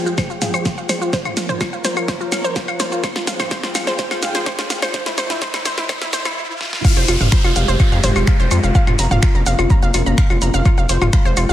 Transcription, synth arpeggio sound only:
0.06 0.15 F4 medium
0.18 0.27 C5 medium
0.30 0.39 F4 medium
0.42 0.47 F5 medium
0.54 0.63 C5 medium
0.65 0.75 F4 medium
0.78 0.83 F5 medium
0.89 0.99 C5 medium
1.02 1.10 F4 medium
1.13 1.23 C5 medium
1.25 1.34 F4 medium
1.37 1.43 F5 medium
1.49 1.58 C5 loud
1.61 1.70 F4 medium
1.73 1.78 F5 medium
1.85 1.94 C5 loud
1.97 2.06 F4 medium
2.08 2.18 C5 medium
2.21 2.29 F4 medium
2.32 2.38 F5 medium
2.44 2.53 C5 loud
2.56 2.65 F4 medium
2.68 2.74 F5 medium
2.80 2.89 C5 loud
2.92 3.01 F4 medium
3.04 3.13 C5 loud
3.16 3.25 F4 medium
3.27 3.33 F5 medium
3.40 3.48 C5 loud
3.51 3.61 C5 loud
3.63 3.72 F4 medium
3.75 3.81 F5 medium
3.87 3.96 C5 loud
3.99 4.08 C5 loud
4.11 4.20 F4 medium
4.23 4.28 F5 medium
4.35 4.44 C5 loud
4.46 4.56 C5 loud
4.59 4.68 F4 medium
4.70 4.76 F5 medium
4.82 4.91 C5 loud
4.94 5.03 C5 loud
5.06 5.15 E4 medium
5.18 5.27 C5 loud
5.30 5.39 E4 medium
5.42 5.51 C5 loud
5.54 5.63 E4 medium
5.66 5.75 C5 loud
5.78 5.87 E4 medium
5.89 5.99 C5 loud
6.02 6.10 E4 medium
6.13 6.23 C5 loud
6.25 6.34 E4 medium
6.85 6.90 F5 medium
6.97 7.06 C5 loud
7.08 7.18 F4 medium
7.21 7.26 F5 medium
7.32 7.42 C5 loud
7.44 7.53 F4 medium
7.56 7.62 F5 medium
7.68 7.77 C5 loud
7.80 7.89 F4 medium
7.92 7.97 F5 medium
8.04 8.13 C5 loud
8.16 8.25 F4 medium
8.27 8.33 F5 medium
8.40 8.49 C5 loud
8.51 8.61 F4 medium
8.63 8.69 F5 medium
8.75 8.84 F5 loud
8.87 8.96 F4 medium
8.99 9.04 A#5 medium
9.11 9.20 F5 loud
9.23 9.32 F4 medium
9.35 9.40 A#5 medium
9.46 9.56 F5 loud
9.59 9.68 F4 medium
9.70 9.76 A#5 medium
9.83 9.91 F5 loud
9.94 10.03 F4 medium
10.06 10.12 A#5 medium
10.18 10.27 F5 loud
10.30 10.39 F4 medium
10.42 10.47 A#5 medium
10.54 10.63 F5 loud
10.66 10.75 F4 medium
10.78 10.83 F5 medium
10.89 10.99 C5 loud
11.02 11.10 F4 medium
11.13 11.19 F5 medium
11.25 11.34 C5 loud
11.37 11.46 F4 medium
11.49 11.53 F5 medium

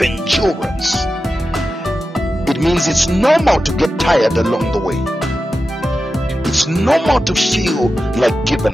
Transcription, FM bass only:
0.02 0.15 E1 loud
0.33 0.46 E1 loud
0.63 0.77 E1 loud
0.94 1.07 E1 loud
1.25 1.38 E1 loud
1.40 1.53 E1 medium
1.55 1.68 F#1 loud
1.86 1.99 G1 medium
2.16 2.30 E1 loud
2.32 2.45 E1 loud
2.62 2.76 E1 loud
2.93 3.06 E1 loud
3.08 3.22 E1 loud
3.54 3.67 E1 loud
3.69 3.83 E1 loud
4.00 4.13 E1 medium
4.31 4.44 E2 loud
4.61 4.75 C2 loud
4.92 5.05 C2 loud
5.22 5.36 C2 loud
5.53 5.66 C2 loud
5.84 5.97 C2 loud
6.14 6.28 C2 loud
6.30 6.43 C2 loud
6.45 6.58 D2 loud
6.75 6.89 E2 loud
7.06 7.19 A1 loud
7.21 7.35 A1 medium
7.52 7.65 A1 loud
7.83 7.96 A1 loud
7.98 8.11 A1 loud
8.44 8.57 A1 loud
8.59 8.71 A1 loud

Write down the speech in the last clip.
endurance. It means it's normal to get tired along the way. It's normal to feel like giving